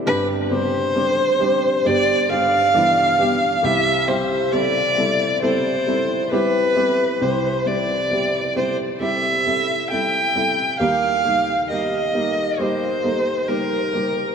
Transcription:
<<
  \new Staff \with { instrumentName = "Violin" } { \time 4/4 \key g \mixolydian \tempo 4 = 67 b'8 c''4. d''8 f''4. | e''8 c''8 d''4 c''4 b'4 | c''8 d''4 c''8 e''4 g''4 | f''4 ees''4 c''4 bes'4 | }
  \new Staff \with { instrumentName = "Felt piano" } { \time 4/4 \key g \mixolydian <g c' d' g'>8 <g c' d' g'>8 <g c' d' g'>8 <g c' d' g'>8 <g b d' g'>8 <g b d' g'>8 <e g b d'>8 <g b d' g'>8 | <g c' e' g'>8 <g c' e' g'>8 <g c' e' a'>8 <g c' e' a'>8 <g c' e' a'>8 <g c' e' a'>8 <g c' e' g'>8 <g c' e' g'>8 | <g c' e' g'>8 <g c' e' g'>8 <g c' e' g'>8 <g c' e' g'>8 <g c' e' g'>8 <g c' e' a'>8 <g c' e' a'>8 <g c' e' a'>8 | <g bes ees' g'>8 <g bes ees' bes'>8 <g bes ees' g'>8 <g bes ees' g'>8 <g bes ees' g'>8 <g bes ees' a'>8 <g bes ees' g'>8 <g bes ees' g'>8 | }
  \new Staff \with { instrumentName = "Felt piano" } { \clef bass \time 4/4 \key g \mixolydian <g,, g,>2 <g,, g,>2 | <c, c>1 | <c, c>1 | <ees, ees>1 | }
>>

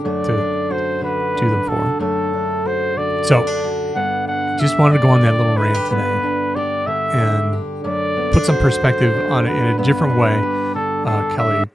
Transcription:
<<
  \new Staff \with { instrumentName = "Trumpet" } { \time 6/8 \key g \major \tempo 4. = 62 d''4 c''8 b'4 a'8 | a'4 c''8 d''4 r8 | fis''8 fis''8 e''8 d''4 b'8 | b'4 d''8 e''4 r8 |
d''4 c''4. b'8 | b'4. a'8 a'8 e''8 | }
  \new Staff \with { instrumentName = "Steel-string acoustic guitar" } { \time 6/8 \key g \major << { a8 d'8 fis'4 d'8 fis'8 | a8 d'8 fis'4 b16 d'16 fis'8 | b8 d'8 g'4 d'8 e'16 g'16 | b8 d'8 g'4 d'8 g'8 |
a8 b16 d'16 fis'4 d'8 fis'8 | b8 d'8 g'4 d'8 g'8 | } \\ { <fis, d>4. d4. | fis,4. d4. | g,4. d4. | g,4. d4. |
fis,4. d4. | g,4. d4. | } >> }
>>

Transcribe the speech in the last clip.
to do them for. So, just wanted to go on that little rant today and put some perspective on it in a different way. Uh, Kelly